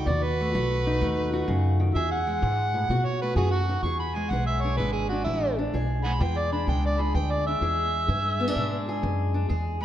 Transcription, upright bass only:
0.07 0.53 D#2 medium
0.55 1.00 B1 medium
1.01 1.47 D#2 medium
1.48 1.94 F#2 loud
1.95 2.41 E2 medium
2.43 2.88 G#2 loud
2.89 3.35 B2 medium
3.36 3.82 F#2 medium
3.83 4.29 E2 medium
4.31 4.77 B1 medium
4.78 5.24 G#1 medium
5.26 5.72 A1 medium
5.74 6.19 B1 medium
6.20 6.66 E2 medium
6.67 7.13 C#2 medium
7.14 7.60 D2 medium
7.61 8.07 E2 medium
8.08 8.54 G2 medium
8.56 9.02 G#2 medium
9.03 9.49 F#2 loud
9.50 9.84 E2 medium

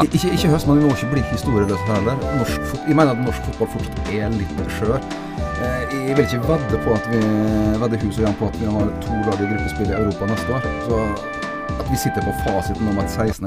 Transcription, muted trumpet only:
0.14 0.67 G4 medium
0.65 1.44 D5 medium
1.44 1.68 B4 medium
1.71 2.25 B4 loud
2.23 2.51 E5 loud
2.50 2.75 D5 loud
2.76 3.50 F#5 loud
5.39 6.11 D5 loud
6.09 6.41 E5 loud
6.40 6.46 C#5 medium
6.44 7.49 D5 loud
9.08 9.36 G5 loud
9.34 9.88 F#5 loud
9.87 10.12 E5 loud
10.13 10.94 D5 loud
10.92 11.20 C5 loud
11.18 11.87 D5 loud
11.88 12.77 G5 medium
12.76 13.28 G4 medium
13.29 13.33 D5 medium

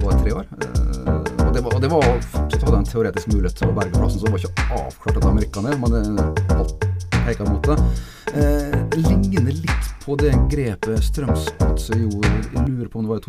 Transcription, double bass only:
0.11 0.19 C2 loud
1.07 1.15 D#2 loud
1.39 1.47 D#2 loud
2.03 2.11 A#1 loud
2.35 2.43 D2 medium
2.67 2.75 A#1 loud
3.62 3.70 A1 loud
3.94 4.02 G1 loud
5.22 5.30 C2 loud
6.18 6.26 D#2 loud
6.50 6.58 D#2 loud
7.13 7.21 A#1 loud
7.45 7.53 D2 medium
7.77 7.85 A#1 loud
8.73 8.81 A1 medium
9.05 9.13 G1 loud
10.33 10.41 C2 loud
11.28 11.36 D#2 loud
11.60 11.68 D#2 loud
12.24 12.32 A#1 loud
12.56 12.64 D2 loud

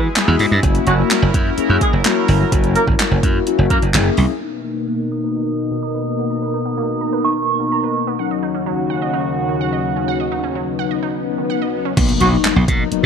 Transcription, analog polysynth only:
0.16 0.55 G#3 medium
0.16 0.55 B3 medium
0.16 0.55 E4 medium
0.16 0.55 F#4 loud
0.63 0.92 A#3 medium
0.63 0.92 C#4 medium
0.63 0.92 E4 medium
0.63 0.92 F#4 medium
0.98 1.28 A#3 medium
0.98 1.28 C#4 medium
0.98 1.28 E4 medium
0.98 1.28 F#4 medium
1.34 1.53 A#3 loud
1.34 1.53 C#4 medium
1.34 1.54 E4 medium
1.34 1.54 F#4 loud
1.57 1.96 A#3 loud
1.57 1.96 C#4 medium
1.57 1.97 E4 medium
1.57 1.97 G#4 loud
2.05 2.44 A#3 medium
2.05 2.44 C#4 medium
2.05 2.44 E4 medium
2.05 2.44 F#4 loud
2.52 2.81 A#3 medium
2.52 2.81 C#4 medium
2.52 2.81 E4 medium
2.52 2.81 F#4 loud
2.87 3.17 A#3 medium
2.87 3.17 C#4 medium
2.87 3.17 E4 medium
2.87 3.17 F#4 medium
3.23 3.42 A#3 medium
3.23 3.42 C#4 medium
3.23 3.43 E4 medium
3.23 3.43 F#4 loud
3.46 3.85 A#3 medium
3.46 3.85 C#4 medium
3.46 3.86 E4 medium
3.46 3.86 F#4 loud
3.94 4.33 A#3 medium
3.94 4.33 C#4 medium
3.94 4.33 E4 medium
3.94 4.33 G#4 loud
4.41 8.15 A#3 medium
4.41 8.15 B3 medium
4.41 8.15 D#4 medium
8.19 11.93 F#3 medium
8.19 11.93 C#4 medium
8.19 11.93 D#4 medium
11.97 12.26 F#3 medium
11.97 12.26 A#3 medium
11.97 12.26 B3 medium
11.97 12.26 D#4 medium
12.32 12.62 F#3 medium
12.32 12.62 A#3 medium
12.32 12.62 B3 medium
12.32 12.62 D#4 medium
12.68 12.87 F#3 medium
12.68 12.87 A#3 medium
12.68 12.87 B3 medium
12.68 12.88 D#4 loud
12.92 13.06 F#3 loud
12.92 13.06 A#3 medium
12.92 13.06 B3 medium
12.92 13.06 D#4 loud

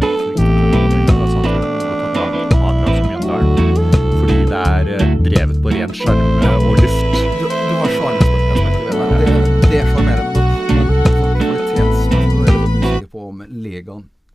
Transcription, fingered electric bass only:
0.39 0.72 A1 loud
0.74 1.08 B1 loud
1.09 1.60 A1 loud
2.51 2.85 B1 loud
2.87 3.04 A1 loud
3.41 3.58 D2 medium
3.59 3.92 E2 medium
3.93 4.11 C2 loud
4.13 4.29 D2 medium
4.30 4.47 C2 medium
4.65 4.82 D2 loud
5.01 5.18 D2 medium
5.19 5.36 E2 medium
5.36 5.70 D2 loud
6.08 6.42 A1 loud
6.44 6.77 B1 loud
6.78 7.30 A1 loud
8.21 8.55 B1 loud
8.57 8.74 F#1 medium
9.11 9.27 B1 loud
9.28 9.62 C2 loud
9.63 9.81 A1 loud
9.82 9.98 B1 medium
9.99 10.16 A1 medium
10.35 10.52 B1 loud
10.71 10.88 B1 medium
10.89 11.05 C2 medium
11.06 11.40 B1 medium
11.78 12.11 A1 loud
12.13 12.47 B1 loud
12.48 12.99 A1 loud

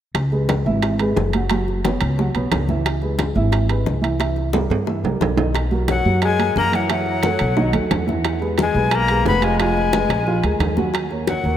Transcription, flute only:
5.90 6.20 F#5 medium
6.24 6.54 G#5 medium
6.58 6.77 A#5 medium
6.75 6.91 F#5 medium
6.92 7.88 F#5 medium
8.62 8.97 G#5 medium
8.95 9.27 A#5 loud
9.28 9.45 B5 medium
9.44 9.60 G#5 medium
9.60 10.57 G#5 medium
11.28 11.57 F#5 medium

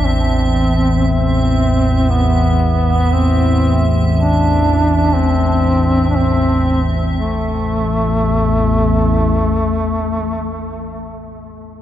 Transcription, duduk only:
0.05 1.07 C4 medium
1.08 2.11 C4 medium
2.10 3.13 B3 medium
3.12 3.87 C4 medium
4.14 5.15 D4 medium
5.14 6.09 C4 medium
6.10 6.17 D4 medium
6.16 6.93 C4 medium
7.17 10.62 A3 medium

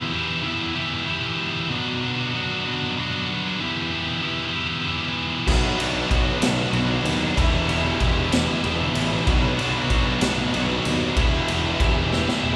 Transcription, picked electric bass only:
5.47 5.71 B1 loud
5.78 6.02 B1 loud
6.11 6.34 B1 medium
6.41 6.64 B1 loud
6.73 6.97 B1 loud
7.04 7.28 D#2 medium
7.37 7.60 E1 loud
7.68 7.92 E1 loud
8.01 8.47 E1 loud
8.64 8.87 E1 medium
8.95 9.18 A1 loud
9.27 9.50 B1 loud
9.60 9.82 B1 loud
9.90 10.13 B1 loud
10.22 10.45 B1 loud
10.56 10.78 B1 loud
10.86 11.09 D#2 medium
11.16 11.40 E1 loud
11.50 11.72 E1 medium
11.80 12.26 E1 loud
12.44 12.56 E1 medium

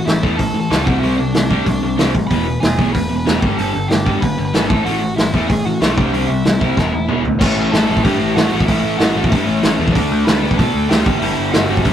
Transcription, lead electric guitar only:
0.06 0.38 E4 medium
0.06 0.39 E5 medium
0.37 0.62 A4 medium
0.37 0.60 A5 loud
0.61 0.86 A4 medium
0.61 0.87 A5 medium
0.84 1.02 F#4 medium
0.84 1.00 F#5 medium
1.00 1.18 E4 medium
1.00 1.18 E5 medium
1.16 2.11 D4 medium
1.16 2.09 D5 loud
2.27 2.60 B4 medium
2.27 2.58 B5 loud
2.60 2.93 G#4 medium
2.60 2.92 G#5 medium
2.93 3.18 B4 medium
2.93 3.15 B5 loud
3.16 3.41 B4 medium
3.16 3.42 B5 loud
3.40 3.57 G4 medium
3.40 3.56 G5 medium
3.58 3.89 A4 medium
3.58 3.91 A5 medium
3.88 4.21 G4 medium
3.88 4.22 G5 medium
4.21 4.45 B4 medium
4.21 4.44 B5 loud
4.45 4.69 B4 medium
4.45 4.68 B5 loud
4.68 4.86 A4 medium
4.68 4.84 A5 medium
4.85 5.16 F#4 medium
4.85 5.16 F#5 medium
5.16 5.48 E4 medium
5.16 5.48 E5 medium
5.49 5.65 G#4 medium
5.49 5.65 G#5 medium
5.65 5.81 F#4 medium
5.65 5.80 F#5 medium
5.80 5.97 E4 medium
5.80 5.97 E5 medium
5.97 6.28 D4 medium
5.97 6.27 D5 medium
6.27 6.59 E4 medium
6.27 6.58 E5 medium
6.60 7.21 E4 medium
6.60 7.20 E5 medium
7.39 7.70 C#4 medium
7.39 7.73 C#5 medium
7.72 8.02 A4 medium
7.72 8.05 A5 loud
8.03 8.34 G4 medium
8.03 8.35 G5 loud
8.36 8.66 F#4 medium
8.36 8.66 F#5 medium
8.66 8.97 E4 medium
8.66 8.97 E5 medium
8.97 9.29 F#4 medium
8.97 9.30 F#5 medium
9.30 9.46 E4 medium
9.30 9.46 E5 loud
9.46 9.77 C#4 medium
9.46 9.76 C#5 medium
9.93 10.25 D4 medium
9.93 10.27 D5 medium
10.25 10.57 B4 medium
10.25 10.55 B5 loud
10.58 10.89 A4 medium
10.58 10.88 A5 loud
10.89 11.21 G4 medium
10.89 11.19 G5 medium
11.20 11.52 E4 medium
11.20 11.51 E5 loud
11.52 11.83 F#4 medium
11.52 11.82 F#5 medium
11.83 11.93 E4 medium
11.83 11.93 E5 loud

